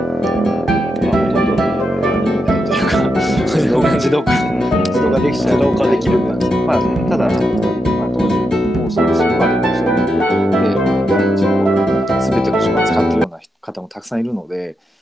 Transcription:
Already playing: B4
0.02 E1
0.23 B3 E4 G4 D5
0.35 high conga
0.45 B3 E4 G4
0.68 E2 B3 E4 G4 G5, high conga, low conga
0.81 E1
1.02 B3 E4 F#4, high conga
1.12 B1 B3 E4 G4 E5, high conga, low conga
1.35 B3 E4 G4 D5
1.47 B1, high conga
1.58 F1 B3 E4 G4 E5, low conga
1.80 F#1 C5
2.03 C4 F#4 A4 D5
2.14 high conga
2.26 C4 F#4 A4
2.48 F#2 C4 F#4 A4 E5, high conga, low conga
2.60 F#1
2.71 D5
2.82 C4 F#4 A4, high conga
2.92 C2 C4 F#4 A4 E5, high conga, low conga
3.15 C4 F#4 A4 F#5
3.27 C2, high conga
3.37 A1 C4 F#4 C5, low conga
3.60 B1
3.81 E4 F#4 B4 E5, low conga
3.93 high conga
4.03 E4 F#4 A4
4.26 B2 E4 F#4 B4 F#5, high conga, low conga
4.39 B1
4.50 B1
4.60 D#4 F#4 B4
4.71 F#2 D#4 F#4 A4 D#5, high conga, low conga
4.94 D#2 D#4 F#4 B4
5.06 high conga
5.16 B1 D#4 F#4 B4, low conga
5.39 B1
5.50 D#4 F#4 B4
5.61 D#4 F#4 B4
5.73 A1, high conga
5.83 D#4 F#4 B4
5.96 B1
6.06 D#4 F#4 B4, high conga, low conga
6.40 D#4 F#4 B4
6.51 D#4 F#4 B4
6.72 D#4 F#4 B4
6.85 high conga
6.96 low conga
7.08 high conga
7.18 B1
7.29 D#4 F#4 A4
7.40 D#4 F#4 B4
7.53 A1, high conga
7.62 D#4 F#4 B4
7.75 B1
7.85 D#4 F#4 B4, high conga, low conga
8.19 D#4 F#4 B4, high conga
8.29 D#4 F#4 B4
8.51 D#4 F#4 A4
8.64 high conga
8.75 low conga
8.87 high conga
8.96 E2 G4 E5
9.07 B3 E4 G4
9.19 A4 F#5
9.29 B1 B3 E4 G4
9.40 B3 E4 F#4 B4 G5
9.63 B3 E4 G4 C5 A5
9.86 B4 G5
9.97 B3 E4 G4
10.07 E2 B3 E4 G4
10.20 A4 F#5
10.30 G2 B3 E4 G4
10.52 B3 E4 G4 E5
10.75 C2 E4 C5
10.86 C4 E4 G4
11.08 G2 C4 E4 G4 B4
11.12 D#4
11.19 C4 E4 A4
11.41 C4 E4 G4 C5
11.45 E4
11.66 G4 E5
11.73 C4 E4 G4 E5
11.79 E5
11.87 C2 C4 E4 G4 E5
11.95 E5
12.03 E5
12.09 C2 C4 E4 G4 E5
12.16 E5
12.31 C4 E4 G4
12.53 A1 A4 E5
12.65 C4 E4 A4
12.77 A4 F#5
12.88 E2 C4 E4 A4
12.99 C4 E4 G4

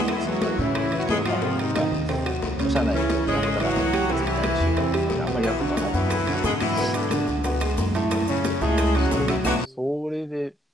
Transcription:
0.08 E3 E4, high bongo, high conga, high timbale, long guiro, claves
0.25 E3 F#3 E4 F#4, high conga
0.42 high bongo, high conga, high timbale, short guiro
0.58 A2 C#3 E3 C#4 E4, high conga, short guiro
0.75 high bongo, high conga, high timbale, long guiro, claves
0.92 E3 E4, high timbale
0.99 F#3 F#4
1.09 G#2 G#3 G#4, high bongo, low bongo, high conga, low timbale, short guiro
1.25 F3 F#3 F4 F#4, high conga, high timbale, short guiro, claves
1.42 C3 C4, high bongo, high conga, long guiro
1.59 D#3 D#4, high bongo, high conga, high timbale
1.76 D#3 D#4, high bongo, high conga, high timbale, short guiro, claves
1.92 D#2, high bongo, high conga, short guiro
2.09 C3 C4, high bongo, high conga, high timbale, long guiro
2.26 F#3 F#4, high bongo, high conga, high timbale, claves
2.42 C#2, high bongo, low bongo, high conga, short guiro
2.59 C#3 C#4, high conga, high timbale, short guiro
2.76 high bongo, high conga, high timbale, long guiro, claves
2.93 C#3 E3 C#4 E4, high conga
3.09 high bongo, high conga, high timbale, short guiro
3.26 G#1 C#3 G#3 C#4 G#4, high conga, short guiro
3.43 high bongo, high timbale, long guiro, claves
3.60 E3 F#3 E4 F#4, high conga, high timbale
3.76 C2, high bongo, low bongo, high conga, low timbale, short guiro
3.93 G3 G4, high conga, high timbale, short guiro, claves
4.10 C3 E3 C4 E4, high bongo, high conga, long guiro
4.26 high bongo, high conga, high timbale
4.43 E3 E4, high bongo, high conga, high timbale, short guiro, claves
4.60 E2, high bongo, high conga, short guiro
4.77 C3 C4, high bongo, high conga, high timbale, long guiro
4.93 G3 G4, high bongo, high conga, high timbale, claves
5.10 B1, high bongo, low bongo, high conga, short guiro
5.27 B2 B3, high timbale, short guiro
5.43 E3 E4, high bongo, high conga, high timbale, long guiro, claves, maracas
5.60 D3 F#3 D4 F#4, high conga
5.77 high bongo, high conga, high timbale, short guiro, maracas
5.94 F#2 B2 E3 B3 E4, high conga, short guiro, maracas
6.10 high bongo, high conga, high timbale, long guiro, claves, maracas
6.27 D3 D4, high conga, high timbale
6.34 F#3 F#4
6.44 G#2 G#3 G#4, high bongo, low bongo, high conga, low timbale, short guiro, maracas
6.61 E3 F#3 E4 F#4, high conga, high timbale, short guiro, claves, maracas
6.77 B2 B3, high bongo, high conga, long guiro, maracas
6.94 D3 D4, high bongo, high conga, high timbale, maracas
7.11 D3 D4, high bongo, high conga, high timbale, short guiro, claves, maracas
7.27 C#2, high bongo, high conga, short guiro, maracas
7.44 B2 B3, high bongo, high conga, high timbale, long guiro, maracas
7.61 G#3 G#4, high bongo, high conga, high timbale, claves, maracas
7.77 F#2, high bongo, low bongo, high conga, short guiro, maracas
7.94 A2 A3, high timbale, short guiro, maracas
8.11 high bongo, high timbale, long guiro, claves, maracas
8.27 C#3 C#4, maracas
8.44 high bongo, high conga, high timbale, short guiro, maracas
8.61 C#2 A2 G#3 A3 G#4, high conga, short guiro, maracas
8.78 high bongo, high conga, high timbale, long guiro, claves, maracas
8.95 C#3 F#3 C#4 F#4, high conga, high timbale
9.11 B1, high bongo, low bongo, high conga, low timbale, short guiro, maracas
9.28 E3 F#3 E4 F#4, high conga, high timbale, short guiro, claves, maracas
9.45 B1 F#3 A3 B3 D4 F#4, high bongo, high conga, high timbale, long guiro, claves, maracas

